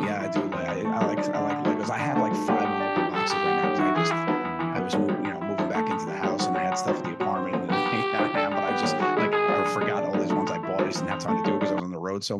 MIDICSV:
0, 0, Header, 1, 5, 480
1, 0, Start_track
1, 0, Tempo, 326087
1, 52, Time_signature, 4, 2, 24, 8
1, 17367, End_track
2, 0, Start_track
2, 0, Title_t, "Trumpet"
2, 0, Program_c, 0, 56
2, 3661, Note_on_c, 0, 67, 93
2, 4558, Note_off_c, 0, 67, 0
2, 4634, Note_on_c, 0, 69, 106
2, 4847, Note_off_c, 0, 69, 0
2, 4857, Note_on_c, 0, 67, 102
2, 5576, Note_on_c, 0, 66, 87
2, 5598, Note_off_c, 0, 67, 0
2, 5814, Note_off_c, 0, 66, 0
2, 5832, Note_on_c, 0, 68, 101
2, 6054, Note_on_c, 0, 64, 79
2, 6076, Note_off_c, 0, 68, 0
2, 7013, Note_off_c, 0, 64, 0
2, 11360, Note_on_c, 0, 67, 108
2, 12247, Note_off_c, 0, 67, 0
2, 12311, Note_on_c, 0, 69, 104
2, 12415, Note_off_c, 0, 69, 0
2, 12567, Note_on_c, 0, 67, 90
2, 13220, Note_off_c, 0, 67, 0
2, 13258, Note_on_c, 0, 66, 87
2, 13479, Note_off_c, 0, 66, 0
2, 13512, Note_on_c, 0, 64, 84
2, 13615, Note_off_c, 0, 64, 0
2, 13727, Note_on_c, 0, 68, 88
2, 14631, Note_off_c, 0, 68, 0
2, 17367, End_track
3, 0, Start_track
3, 0, Title_t, "Grand piano"
3, 0, Program_c, 1, 0
3, 0, Note_on_c, 1, 57, 64
3, 0, Note_on_c, 1, 69, 65
3, 205, Note_off_c, 1, 57, 0
3, 211, Note_off_c, 1, 69, 0
3, 291, Note_on_c, 1, 64, 63
3, 299, Note_on_c, 1, 76, 72
3, 685, Note_off_c, 1, 64, 0
3, 689, Note_off_c, 1, 76, 0
3, 769, Note_on_c, 1, 60, 74
3, 773, Note_on_c, 1, 72, 80
3, 1163, Note_off_c, 1, 60, 0
3, 1166, Note_off_c, 1, 72, 0
3, 1247, Note_on_c, 1, 69, 66
3, 1250, Note_on_c, 1, 57, 76
3, 1643, Note_off_c, 1, 69, 0
3, 1644, Note_off_c, 1, 57, 0
3, 1714, Note_on_c, 1, 62, 66
3, 1724, Note_on_c, 1, 74, 69
3, 1918, Note_off_c, 1, 62, 0
3, 1924, Note_off_c, 1, 74, 0
3, 1965, Note_on_c, 1, 50, 84
3, 1972, Note_on_c, 1, 62, 80
3, 2361, Note_off_c, 1, 50, 0
3, 2365, Note_off_c, 1, 62, 0
3, 2439, Note_on_c, 1, 57, 67
3, 2442, Note_on_c, 1, 69, 69
3, 2838, Note_off_c, 1, 57, 0
3, 2840, Note_off_c, 1, 69, 0
3, 2924, Note_on_c, 1, 50, 68
3, 2931, Note_on_c, 1, 62, 76
3, 3124, Note_off_c, 1, 50, 0
3, 3128, Note_off_c, 1, 62, 0
3, 3163, Note_on_c, 1, 57, 79
3, 3176, Note_on_c, 1, 69, 67
3, 3560, Note_off_c, 1, 57, 0
3, 3568, Note_off_c, 1, 69, 0
3, 3648, Note_on_c, 1, 57, 68
3, 3651, Note_on_c, 1, 78, 73
3, 4043, Note_off_c, 1, 57, 0
3, 4045, Note_off_c, 1, 78, 0
3, 4124, Note_on_c, 1, 74, 72
3, 4128, Note_on_c, 1, 62, 64
3, 4521, Note_off_c, 1, 74, 0
3, 4523, Note_off_c, 1, 62, 0
3, 4588, Note_on_c, 1, 55, 73
3, 4597, Note_on_c, 1, 67, 80
3, 4992, Note_off_c, 1, 55, 0
3, 4996, Note_off_c, 1, 67, 0
3, 5086, Note_on_c, 1, 55, 70
3, 5089, Note_on_c, 1, 78, 70
3, 5482, Note_off_c, 1, 55, 0
3, 5484, Note_off_c, 1, 78, 0
3, 5575, Note_on_c, 1, 76, 63
3, 5577, Note_on_c, 1, 64, 72
3, 5771, Note_off_c, 1, 76, 0
3, 5772, Note_off_c, 1, 64, 0
3, 5808, Note_on_c, 1, 52, 86
3, 5811, Note_on_c, 1, 64, 84
3, 6203, Note_off_c, 1, 52, 0
3, 6205, Note_off_c, 1, 64, 0
3, 6287, Note_on_c, 1, 59, 75
3, 6289, Note_on_c, 1, 71, 77
3, 6683, Note_off_c, 1, 59, 0
3, 6684, Note_off_c, 1, 71, 0
3, 6757, Note_on_c, 1, 52, 78
3, 6760, Note_on_c, 1, 64, 78
3, 6960, Note_off_c, 1, 52, 0
3, 6962, Note_off_c, 1, 64, 0
3, 7007, Note_on_c, 1, 71, 74
3, 7010, Note_on_c, 1, 59, 69
3, 7403, Note_off_c, 1, 71, 0
3, 7405, Note_off_c, 1, 59, 0
3, 7486, Note_on_c, 1, 55, 69
3, 7487, Note_on_c, 1, 67, 67
3, 7883, Note_off_c, 1, 55, 0
3, 7883, Note_off_c, 1, 67, 0
3, 7967, Note_on_c, 1, 64, 71
3, 7971, Note_on_c, 1, 76, 74
3, 8363, Note_off_c, 1, 64, 0
3, 8366, Note_off_c, 1, 76, 0
3, 8458, Note_on_c, 1, 57, 80
3, 8464, Note_on_c, 1, 69, 73
3, 8850, Note_off_c, 1, 57, 0
3, 8853, Note_off_c, 1, 69, 0
3, 8931, Note_on_c, 1, 55, 70
3, 8939, Note_on_c, 1, 67, 78
3, 9325, Note_off_c, 1, 55, 0
3, 9330, Note_off_c, 1, 67, 0
3, 9402, Note_on_c, 1, 66, 62
3, 9402, Note_on_c, 1, 78, 59
3, 9603, Note_off_c, 1, 66, 0
3, 9603, Note_off_c, 1, 78, 0
3, 9634, Note_on_c, 1, 54, 89
3, 9643, Note_on_c, 1, 66, 83
3, 10035, Note_off_c, 1, 54, 0
3, 10041, Note_off_c, 1, 66, 0
3, 10114, Note_on_c, 1, 60, 70
3, 10122, Note_on_c, 1, 72, 69
3, 10515, Note_off_c, 1, 60, 0
3, 10520, Note_off_c, 1, 72, 0
3, 10594, Note_on_c, 1, 54, 81
3, 10597, Note_on_c, 1, 66, 69
3, 10798, Note_off_c, 1, 54, 0
3, 10800, Note_off_c, 1, 66, 0
3, 10819, Note_on_c, 1, 60, 67
3, 10826, Note_on_c, 1, 72, 75
3, 11227, Note_off_c, 1, 60, 0
3, 11231, Note_off_c, 1, 72, 0
3, 11312, Note_on_c, 1, 71, 66
3, 11313, Note_on_c, 1, 59, 62
3, 11714, Note_off_c, 1, 71, 0
3, 11715, Note_off_c, 1, 59, 0
3, 11800, Note_on_c, 1, 67, 70
3, 11803, Note_on_c, 1, 79, 63
3, 12198, Note_off_c, 1, 67, 0
3, 12200, Note_off_c, 1, 79, 0
3, 12286, Note_on_c, 1, 62, 75
3, 12292, Note_on_c, 1, 74, 78
3, 12682, Note_off_c, 1, 62, 0
3, 12686, Note_off_c, 1, 74, 0
3, 12772, Note_on_c, 1, 59, 75
3, 12779, Note_on_c, 1, 71, 75
3, 13166, Note_off_c, 1, 59, 0
3, 13170, Note_off_c, 1, 71, 0
3, 13232, Note_on_c, 1, 68, 63
3, 13242, Note_on_c, 1, 80, 65
3, 13437, Note_off_c, 1, 68, 0
3, 13443, Note_off_c, 1, 80, 0
3, 13493, Note_on_c, 1, 68, 82
3, 13494, Note_on_c, 1, 56, 86
3, 13886, Note_off_c, 1, 68, 0
3, 13887, Note_off_c, 1, 56, 0
3, 13959, Note_on_c, 1, 62, 62
3, 13965, Note_on_c, 1, 74, 71
3, 14358, Note_off_c, 1, 62, 0
3, 14362, Note_off_c, 1, 74, 0
3, 14439, Note_on_c, 1, 56, 82
3, 14446, Note_on_c, 1, 68, 78
3, 14641, Note_off_c, 1, 56, 0
3, 14645, Note_off_c, 1, 68, 0
3, 14681, Note_on_c, 1, 62, 66
3, 14688, Note_on_c, 1, 74, 70
3, 15079, Note_off_c, 1, 62, 0
3, 15083, Note_off_c, 1, 74, 0
3, 15152, Note_on_c, 1, 57, 68
3, 15161, Note_on_c, 1, 69, 70
3, 15554, Note_off_c, 1, 57, 0
3, 15559, Note_off_c, 1, 69, 0
3, 15648, Note_on_c, 1, 64, 63
3, 15653, Note_on_c, 1, 76, 75
3, 16043, Note_off_c, 1, 64, 0
3, 16046, Note_off_c, 1, 76, 0
3, 16125, Note_on_c, 1, 60, 77
3, 16131, Note_on_c, 1, 72, 72
3, 16521, Note_off_c, 1, 60, 0
3, 16525, Note_off_c, 1, 72, 0
3, 16600, Note_on_c, 1, 57, 77
3, 16610, Note_on_c, 1, 69, 71
3, 16998, Note_off_c, 1, 57, 0
3, 17004, Note_off_c, 1, 69, 0
3, 17086, Note_on_c, 1, 62, 66
3, 17095, Note_on_c, 1, 74, 73
3, 17284, Note_off_c, 1, 62, 0
3, 17290, Note_off_c, 1, 74, 0
3, 17367, End_track
4, 0, Start_track
4, 0, Title_t, "Upright bass"
4, 0, Program_c, 2, 32
4, 0, Note_on_c, 2, 33, 94
4, 689, Note_off_c, 2, 33, 0
4, 772, Note_on_c, 2, 40, 85
4, 1441, Note_off_c, 2, 40, 0
4, 1500, Note_on_c, 2, 38, 90
4, 2613, Note_off_c, 2, 38, 0
4, 2693, Note_on_c, 2, 33, 80
4, 3362, Note_off_c, 2, 33, 0
4, 3402, Note_on_c, 2, 31, 90
4, 4524, Note_off_c, 2, 31, 0
4, 4603, Note_on_c, 2, 43, 80
4, 5277, Note_off_c, 2, 43, 0
4, 5330, Note_on_c, 2, 40, 87
4, 6448, Note_off_c, 2, 40, 0
4, 6524, Note_on_c, 2, 40, 84
4, 7197, Note_off_c, 2, 40, 0
4, 7259, Note_on_c, 2, 33, 83
4, 8373, Note_off_c, 2, 33, 0
4, 8447, Note_on_c, 2, 40, 86
4, 9119, Note_off_c, 2, 40, 0
4, 9167, Note_on_c, 2, 38, 88
4, 10287, Note_off_c, 2, 38, 0
4, 10378, Note_on_c, 2, 33, 86
4, 11045, Note_off_c, 2, 33, 0
4, 11080, Note_on_c, 2, 31, 92
4, 12203, Note_off_c, 2, 31, 0
4, 12271, Note_on_c, 2, 38, 83
4, 12951, Note_off_c, 2, 38, 0
4, 13009, Note_on_c, 2, 32, 94
4, 14128, Note_off_c, 2, 32, 0
4, 14200, Note_on_c, 2, 35, 83
4, 14875, Note_off_c, 2, 35, 0
4, 14916, Note_on_c, 2, 33, 87
4, 16040, Note_off_c, 2, 33, 0
4, 16123, Note_on_c, 2, 40, 91
4, 16796, Note_off_c, 2, 40, 0
4, 16853, Note_on_c, 2, 38, 89
4, 17367, Note_off_c, 2, 38, 0
4, 17367, End_track
5, 0, Start_track
5, 0, Title_t, "Drums"
5, 44, Note_on_c, 9, 65, 80
5, 50, Note_on_c, 9, 63, 34
5, 192, Note_off_c, 9, 65, 0
5, 198, Note_off_c, 9, 63, 0
5, 289, Note_on_c, 9, 63, 33
5, 436, Note_off_c, 9, 63, 0
5, 525, Note_on_c, 9, 63, 88
5, 531, Note_on_c, 9, 65, 68
5, 531, Note_on_c, 9, 66, 57
5, 672, Note_off_c, 9, 63, 0
5, 678, Note_off_c, 9, 65, 0
5, 678, Note_off_c, 9, 66, 0
5, 768, Note_on_c, 9, 65, 70
5, 769, Note_on_c, 9, 63, 29
5, 915, Note_off_c, 9, 65, 0
5, 916, Note_off_c, 9, 63, 0
5, 1006, Note_on_c, 9, 65, 83
5, 1008, Note_on_c, 9, 63, 32
5, 1153, Note_off_c, 9, 65, 0
5, 1155, Note_off_c, 9, 63, 0
5, 1242, Note_on_c, 9, 63, 34
5, 1389, Note_off_c, 9, 63, 0
5, 1478, Note_on_c, 9, 63, 85
5, 1488, Note_on_c, 9, 65, 87
5, 1488, Note_on_c, 9, 66, 76
5, 1625, Note_off_c, 9, 63, 0
5, 1636, Note_off_c, 9, 65, 0
5, 1636, Note_off_c, 9, 66, 0
5, 1724, Note_on_c, 9, 63, 77
5, 1735, Note_on_c, 9, 65, 70
5, 1872, Note_off_c, 9, 63, 0
5, 1882, Note_off_c, 9, 65, 0
5, 1957, Note_on_c, 9, 63, 30
5, 1975, Note_on_c, 9, 65, 60
5, 2105, Note_off_c, 9, 63, 0
5, 2122, Note_off_c, 9, 65, 0
5, 2199, Note_on_c, 9, 63, 28
5, 2211, Note_on_c, 9, 65, 91
5, 2346, Note_off_c, 9, 63, 0
5, 2358, Note_off_c, 9, 65, 0
5, 2428, Note_on_c, 9, 63, 96
5, 2455, Note_on_c, 9, 66, 61
5, 2575, Note_off_c, 9, 63, 0
5, 2602, Note_off_c, 9, 66, 0
5, 2686, Note_on_c, 9, 63, 26
5, 2696, Note_on_c, 9, 65, 75
5, 2833, Note_off_c, 9, 63, 0
5, 2843, Note_off_c, 9, 65, 0
5, 2917, Note_on_c, 9, 63, 33
5, 2931, Note_on_c, 9, 65, 86
5, 3064, Note_off_c, 9, 63, 0
5, 3079, Note_off_c, 9, 65, 0
5, 3168, Note_on_c, 9, 63, 32
5, 3178, Note_on_c, 9, 65, 88
5, 3316, Note_off_c, 9, 63, 0
5, 3325, Note_off_c, 9, 65, 0
5, 3397, Note_on_c, 9, 63, 81
5, 3544, Note_off_c, 9, 63, 0
5, 3647, Note_on_c, 9, 63, 81
5, 3653, Note_on_c, 9, 66, 98
5, 3795, Note_off_c, 9, 63, 0
5, 3800, Note_off_c, 9, 66, 0
5, 3889, Note_on_c, 9, 63, 29
5, 3901, Note_on_c, 9, 65, 79
5, 4036, Note_off_c, 9, 63, 0
5, 4048, Note_off_c, 9, 65, 0
5, 4121, Note_on_c, 9, 63, 30
5, 4268, Note_off_c, 9, 63, 0
5, 4357, Note_on_c, 9, 63, 87
5, 4377, Note_on_c, 9, 65, 67
5, 4377, Note_on_c, 9, 66, 57
5, 4505, Note_off_c, 9, 63, 0
5, 4524, Note_off_c, 9, 65, 0
5, 4524, Note_off_c, 9, 66, 0
5, 4607, Note_on_c, 9, 63, 27
5, 4618, Note_on_c, 9, 65, 72
5, 4754, Note_off_c, 9, 63, 0
5, 4765, Note_off_c, 9, 65, 0
5, 4856, Note_on_c, 9, 65, 91
5, 4862, Note_on_c, 9, 63, 35
5, 5003, Note_off_c, 9, 65, 0
5, 5010, Note_off_c, 9, 63, 0
5, 5096, Note_on_c, 9, 63, 31
5, 5243, Note_off_c, 9, 63, 0
5, 5342, Note_on_c, 9, 63, 75
5, 5351, Note_on_c, 9, 65, 89
5, 5351, Note_on_c, 9, 66, 70
5, 5489, Note_off_c, 9, 63, 0
5, 5498, Note_off_c, 9, 65, 0
5, 5498, Note_off_c, 9, 66, 0
5, 5568, Note_on_c, 9, 63, 85
5, 5577, Note_on_c, 9, 65, 76
5, 5715, Note_off_c, 9, 63, 0
5, 5724, Note_off_c, 9, 65, 0
5, 5816, Note_on_c, 9, 63, 33
5, 5822, Note_on_c, 9, 65, 56
5, 5963, Note_off_c, 9, 63, 0
5, 5969, Note_off_c, 9, 65, 0
5, 6050, Note_on_c, 9, 65, 86
5, 6056, Note_on_c, 9, 63, 29
5, 6197, Note_off_c, 9, 65, 0
5, 6203, Note_off_c, 9, 63, 0
5, 6297, Note_on_c, 9, 66, 58
5, 6298, Note_on_c, 9, 63, 91
5, 6444, Note_off_c, 9, 66, 0
5, 6445, Note_off_c, 9, 63, 0
5, 6543, Note_on_c, 9, 63, 31
5, 6549, Note_on_c, 9, 65, 66
5, 6690, Note_off_c, 9, 63, 0
5, 6696, Note_off_c, 9, 65, 0
5, 6778, Note_on_c, 9, 65, 85
5, 6782, Note_on_c, 9, 63, 29
5, 6925, Note_off_c, 9, 65, 0
5, 6929, Note_off_c, 9, 63, 0
5, 7017, Note_on_c, 9, 63, 32
5, 7164, Note_off_c, 9, 63, 0
5, 7252, Note_on_c, 9, 65, 65
5, 7252, Note_on_c, 9, 66, 82
5, 7257, Note_on_c, 9, 63, 74
5, 7399, Note_off_c, 9, 65, 0
5, 7399, Note_off_c, 9, 66, 0
5, 7404, Note_off_c, 9, 63, 0
5, 7487, Note_on_c, 9, 65, 69
5, 7500, Note_on_c, 9, 63, 88
5, 7634, Note_off_c, 9, 65, 0
5, 7647, Note_off_c, 9, 63, 0
5, 7728, Note_on_c, 9, 65, 79
5, 7744, Note_on_c, 9, 63, 32
5, 7875, Note_off_c, 9, 65, 0
5, 7892, Note_off_c, 9, 63, 0
5, 7986, Note_on_c, 9, 63, 34
5, 8133, Note_off_c, 9, 63, 0
5, 8215, Note_on_c, 9, 65, 65
5, 8215, Note_on_c, 9, 66, 60
5, 8225, Note_on_c, 9, 63, 83
5, 8363, Note_off_c, 9, 65, 0
5, 8363, Note_off_c, 9, 66, 0
5, 8372, Note_off_c, 9, 63, 0
5, 8460, Note_on_c, 9, 65, 72
5, 8468, Note_on_c, 9, 63, 27
5, 8607, Note_off_c, 9, 65, 0
5, 8615, Note_off_c, 9, 63, 0
5, 8696, Note_on_c, 9, 63, 35
5, 8700, Note_on_c, 9, 65, 92
5, 8843, Note_off_c, 9, 63, 0
5, 8847, Note_off_c, 9, 65, 0
5, 8932, Note_on_c, 9, 63, 32
5, 9079, Note_off_c, 9, 63, 0
5, 9174, Note_on_c, 9, 65, 93
5, 9174, Note_on_c, 9, 66, 73
5, 9181, Note_on_c, 9, 63, 79
5, 9322, Note_off_c, 9, 65, 0
5, 9322, Note_off_c, 9, 66, 0
5, 9328, Note_off_c, 9, 63, 0
5, 9411, Note_on_c, 9, 65, 69
5, 9417, Note_on_c, 9, 63, 81
5, 9558, Note_off_c, 9, 65, 0
5, 9564, Note_off_c, 9, 63, 0
5, 9650, Note_on_c, 9, 65, 56
5, 9657, Note_on_c, 9, 63, 33
5, 9797, Note_off_c, 9, 65, 0
5, 9804, Note_off_c, 9, 63, 0
5, 9884, Note_on_c, 9, 63, 31
5, 9892, Note_on_c, 9, 65, 89
5, 10031, Note_off_c, 9, 63, 0
5, 10039, Note_off_c, 9, 65, 0
5, 10124, Note_on_c, 9, 63, 91
5, 10131, Note_on_c, 9, 66, 59
5, 10272, Note_off_c, 9, 63, 0
5, 10279, Note_off_c, 9, 66, 0
5, 10356, Note_on_c, 9, 63, 28
5, 10375, Note_on_c, 9, 65, 74
5, 10504, Note_off_c, 9, 63, 0
5, 10522, Note_off_c, 9, 65, 0
5, 10607, Note_on_c, 9, 63, 33
5, 10614, Note_on_c, 9, 65, 85
5, 10754, Note_off_c, 9, 63, 0
5, 10761, Note_off_c, 9, 65, 0
5, 10862, Note_on_c, 9, 63, 36
5, 11010, Note_off_c, 9, 63, 0
5, 11089, Note_on_c, 9, 65, 69
5, 11089, Note_on_c, 9, 66, 74
5, 11099, Note_on_c, 9, 63, 73
5, 11237, Note_off_c, 9, 65, 0
5, 11237, Note_off_c, 9, 66, 0
5, 11246, Note_off_c, 9, 63, 0
5, 11327, Note_on_c, 9, 63, 81
5, 11336, Note_on_c, 9, 65, 76
5, 11474, Note_off_c, 9, 63, 0
5, 11483, Note_off_c, 9, 65, 0
5, 11566, Note_on_c, 9, 65, 83
5, 11567, Note_on_c, 9, 63, 32
5, 11571, Note_on_c, 9, 75, 61
5, 11713, Note_off_c, 9, 65, 0
5, 11714, Note_off_c, 9, 63, 0
5, 11718, Note_off_c, 9, 75, 0
5, 11811, Note_on_c, 9, 63, 31
5, 11958, Note_off_c, 9, 63, 0
5, 12051, Note_on_c, 9, 65, 76
5, 12051, Note_on_c, 9, 66, 53
5, 12053, Note_on_c, 9, 63, 85
5, 12198, Note_off_c, 9, 65, 0
5, 12198, Note_off_c, 9, 66, 0
5, 12201, Note_off_c, 9, 63, 0
5, 12287, Note_on_c, 9, 65, 72
5, 12296, Note_on_c, 9, 63, 29
5, 12434, Note_off_c, 9, 65, 0
5, 12443, Note_off_c, 9, 63, 0
5, 12533, Note_on_c, 9, 63, 32
5, 12534, Note_on_c, 9, 65, 77
5, 12537, Note_on_c, 9, 75, 62
5, 12680, Note_off_c, 9, 63, 0
5, 12681, Note_off_c, 9, 65, 0
5, 12684, Note_off_c, 9, 75, 0
5, 12769, Note_on_c, 9, 63, 31
5, 12916, Note_off_c, 9, 63, 0
5, 12998, Note_on_c, 9, 63, 70
5, 12999, Note_on_c, 9, 65, 80
5, 12999, Note_on_c, 9, 66, 76
5, 13000, Note_on_c, 9, 75, 66
5, 13146, Note_off_c, 9, 63, 0
5, 13147, Note_off_c, 9, 65, 0
5, 13147, Note_off_c, 9, 66, 0
5, 13148, Note_off_c, 9, 75, 0
5, 13248, Note_on_c, 9, 63, 87
5, 13251, Note_on_c, 9, 65, 74
5, 13396, Note_off_c, 9, 63, 0
5, 13399, Note_off_c, 9, 65, 0
5, 13488, Note_on_c, 9, 63, 30
5, 13493, Note_on_c, 9, 65, 66
5, 13635, Note_off_c, 9, 63, 0
5, 13641, Note_off_c, 9, 65, 0
5, 13712, Note_on_c, 9, 75, 62
5, 13727, Note_on_c, 9, 65, 90
5, 13728, Note_on_c, 9, 63, 29
5, 13859, Note_off_c, 9, 75, 0
5, 13874, Note_off_c, 9, 65, 0
5, 13876, Note_off_c, 9, 63, 0
5, 13956, Note_on_c, 9, 63, 84
5, 13982, Note_on_c, 9, 66, 60
5, 14104, Note_off_c, 9, 63, 0
5, 14129, Note_off_c, 9, 66, 0
5, 14202, Note_on_c, 9, 63, 30
5, 14214, Note_on_c, 9, 65, 76
5, 14349, Note_off_c, 9, 63, 0
5, 14361, Note_off_c, 9, 65, 0
5, 14438, Note_on_c, 9, 75, 68
5, 14446, Note_on_c, 9, 65, 95
5, 14448, Note_on_c, 9, 63, 33
5, 14586, Note_off_c, 9, 75, 0
5, 14593, Note_off_c, 9, 65, 0
5, 14595, Note_off_c, 9, 63, 0
5, 14690, Note_on_c, 9, 63, 31
5, 14837, Note_off_c, 9, 63, 0
5, 14914, Note_on_c, 9, 63, 83
5, 14931, Note_on_c, 9, 65, 69
5, 14931, Note_on_c, 9, 66, 77
5, 15061, Note_off_c, 9, 63, 0
5, 15078, Note_off_c, 9, 65, 0
5, 15078, Note_off_c, 9, 66, 0
5, 15158, Note_on_c, 9, 63, 81
5, 15164, Note_on_c, 9, 65, 73
5, 15305, Note_off_c, 9, 63, 0
5, 15311, Note_off_c, 9, 65, 0
5, 15399, Note_on_c, 9, 63, 36
5, 15408, Note_on_c, 9, 65, 87
5, 15413, Note_on_c, 9, 75, 72
5, 15546, Note_off_c, 9, 63, 0
5, 15556, Note_off_c, 9, 65, 0
5, 15560, Note_off_c, 9, 75, 0
5, 15631, Note_on_c, 9, 63, 31
5, 15778, Note_off_c, 9, 63, 0
5, 15879, Note_on_c, 9, 63, 89
5, 15884, Note_on_c, 9, 65, 72
5, 15884, Note_on_c, 9, 66, 55
5, 16026, Note_off_c, 9, 63, 0
5, 16031, Note_off_c, 9, 65, 0
5, 16031, Note_off_c, 9, 66, 0
5, 16125, Note_on_c, 9, 65, 68
5, 16130, Note_on_c, 9, 63, 27
5, 16272, Note_off_c, 9, 65, 0
5, 16277, Note_off_c, 9, 63, 0
5, 16356, Note_on_c, 9, 65, 88
5, 16367, Note_on_c, 9, 75, 68
5, 16372, Note_on_c, 9, 63, 32
5, 16503, Note_off_c, 9, 65, 0
5, 16514, Note_off_c, 9, 75, 0
5, 16520, Note_off_c, 9, 63, 0
5, 16614, Note_on_c, 9, 63, 33
5, 16762, Note_off_c, 9, 63, 0
5, 16845, Note_on_c, 9, 65, 86
5, 16845, Note_on_c, 9, 66, 77
5, 16851, Note_on_c, 9, 63, 77
5, 16859, Note_on_c, 9, 75, 57
5, 16993, Note_off_c, 9, 65, 0
5, 16993, Note_off_c, 9, 66, 0
5, 16999, Note_off_c, 9, 63, 0
5, 17006, Note_off_c, 9, 75, 0
5, 17089, Note_on_c, 9, 65, 71
5, 17097, Note_on_c, 9, 63, 81
5, 17236, Note_off_c, 9, 65, 0
5, 17244, Note_off_c, 9, 63, 0
5, 17367, End_track
0, 0, End_of_file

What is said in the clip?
yeah, I do like I, I like I like Legos. I have like five unopened boxes right now because I just I was move, you know moving back into the house and I had stuff at the apartment and then but I just like I forgot all these ones I bought. I just didn't have time to do it because I was on the road so